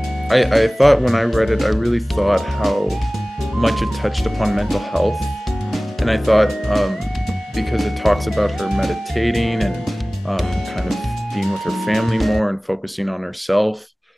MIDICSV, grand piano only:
0, 0, Header, 1, 2, 480
1, 0, Start_track
1, 0, Tempo, 517241
1, 35, Time_signature, 4, 2, 24, 8
1, 11516, End_track
2, 0, Start_track
2, 0, Title_t, "Grand piano"
2, 0, Program_c, 0, 0
2, 0, Note_on_c, 0, 55, 60
2, 0, Note_on_c, 0, 57, 57
2, 0, Note_on_c, 0, 60, 53
2, 0, Note_on_c, 0, 64, 70
2, 565, Note_off_c, 0, 55, 0
2, 566, Note_off_c, 0, 64, 0
2, 567, Note_off_c, 0, 57, 0
2, 568, Note_off_c, 0, 60, 0
2, 1232, Note_on_c, 0, 55, 57
2, 1238, Note_on_c, 0, 57, 57
2, 1238, Note_on_c, 0, 64, 69
2, 1239, Note_on_c, 0, 60, 50
2, 1687, Note_off_c, 0, 55, 0
2, 1691, Note_off_c, 0, 57, 0
2, 1691, Note_off_c, 0, 60, 0
2, 1691, Note_off_c, 0, 64, 0
2, 1946, Note_on_c, 0, 58, 54
2, 1949, Note_on_c, 0, 56, 56
2, 1952, Note_on_c, 0, 61, 53
2, 1954, Note_on_c, 0, 65, 68
2, 2559, Note_off_c, 0, 58, 0
2, 2560, Note_off_c, 0, 56, 0
2, 2562, Note_off_c, 0, 61, 0
2, 2563, Note_off_c, 0, 65, 0
2, 3144, Note_on_c, 0, 56, 57
2, 3147, Note_on_c, 0, 58, 55
2, 3150, Note_on_c, 0, 61, 57
2, 3152, Note_on_c, 0, 67, 67
2, 3603, Note_off_c, 0, 56, 0
2, 3604, Note_off_c, 0, 58, 0
2, 3606, Note_off_c, 0, 61, 0
2, 3606, Note_off_c, 0, 67, 0
2, 3876, Note_on_c, 0, 54, 56
2, 3877, Note_on_c, 0, 58, 55
2, 3881, Note_on_c, 0, 61, 54
2, 3882, Note_on_c, 0, 63, 58
2, 4484, Note_off_c, 0, 54, 0
2, 4484, Note_off_c, 0, 58, 0
2, 4486, Note_off_c, 0, 61, 0
2, 4487, Note_off_c, 0, 63, 0
2, 5070, Note_on_c, 0, 58, 60
2, 5071, Note_on_c, 0, 54, 78
2, 5076, Note_on_c, 0, 66, 82
2, 5080, Note_on_c, 0, 61, 65
2, 5080, Note_on_c, 0, 73, 59
2, 5299, Note_off_c, 0, 73, 0
2, 5316, Note_on_c, 0, 75, 61
2, 5526, Note_off_c, 0, 58, 0
2, 5527, Note_off_c, 0, 54, 0
2, 5529, Note_off_c, 0, 66, 0
2, 5531, Note_off_c, 0, 61, 0
2, 5537, Note_off_c, 0, 75, 0
2, 5553, Note_on_c, 0, 54, 76
2, 5555, Note_on_c, 0, 77, 55
2, 5556, Note_on_c, 0, 59, 71
2, 5557, Note_on_c, 0, 56, 70
2, 5562, Note_on_c, 0, 63, 86
2, 5776, Note_off_c, 0, 77, 0
2, 6322, Note_off_c, 0, 54, 0
2, 6324, Note_off_c, 0, 56, 0
2, 6324, Note_off_c, 0, 59, 0
2, 6327, Note_off_c, 0, 63, 0
2, 6996, Note_on_c, 0, 54, 56
2, 6996, Note_on_c, 0, 59, 51
2, 6997, Note_on_c, 0, 63, 67
2, 6998, Note_on_c, 0, 56, 54
2, 7450, Note_off_c, 0, 59, 0
2, 7451, Note_off_c, 0, 54, 0
2, 7451, Note_off_c, 0, 63, 0
2, 7452, Note_off_c, 0, 56, 0
2, 7471, Note_on_c, 0, 55, 64
2, 7472, Note_on_c, 0, 57, 53
2, 7473, Note_on_c, 0, 60, 51
2, 7481, Note_on_c, 0, 64, 65
2, 8243, Note_off_c, 0, 55, 0
2, 8243, Note_off_c, 0, 57, 0
2, 8244, Note_off_c, 0, 60, 0
2, 8248, Note_off_c, 0, 64, 0
2, 8678, Note_on_c, 0, 53, 64
2, 8678, Note_on_c, 0, 57, 55
2, 8681, Note_on_c, 0, 59, 61
2, 8683, Note_on_c, 0, 64, 64
2, 8870, Note_off_c, 0, 53, 0
2, 8870, Note_off_c, 0, 57, 0
2, 8872, Note_off_c, 0, 59, 0
2, 8873, Note_off_c, 0, 64, 0
2, 8910, Note_on_c, 0, 53, 59
2, 8914, Note_on_c, 0, 57, 52
2, 8915, Note_on_c, 0, 52, 71
2, 8918, Note_on_c, 0, 59, 53
2, 9369, Note_off_c, 0, 53, 0
2, 9371, Note_off_c, 0, 52, 0
2, 9371, Note_off_c, 0, 57, 0
2, 9373, Note_off_c, 0, 59, 0
2, 9639, Note_on_c, 0, 56, 59
2, 9640, Note_on_c, 0, 53, 63
2, 9640, Note_on_c, 0, 61, 67
2, 9644, Note_on_c, 0, 58, 56
2, 10248, Note_off_c, 0, 56, 0
2, 10249, Note_off_c, 0, 53, 0
2, 10249, Note_off_c, 0, 61, 0
2, 10251, Note_off_c, 0, 58, 0
2, 10840, Note_on_c, 0, 56, 56
2, 10844, Note_on_c, 0, 53, 64
2, 10847, Note_on_c, 0, 63, 68
2, 10848, Note_on_c, 0, 58, 55
2, 11144, Note_off_c, 0, 56, 0
2, 11146, Note_off_c, 0, 53, 0
2, 11147, Note_off_c, 0, 63, 0
2, 11148, Note_off_c, 0, 58, 0
2, 11320, Note_on_c, 0, 53, 59
2, 11322, Note_on_c, 0, 58, 52
2, 11325, Note_on_c, 0, 56, 52
2, 11327, Note_on_c, 0, 61, 67
2, 11473, Note_off_c, 0, 53, 0
2, 11474, Note_off_c, 0, 58, 0
2, 11476, Note_off_c, 0, 56, 0
2, 11477, Note_off_c, 0, 61, 0
2, 11516, End_track
0, 0, End_of_file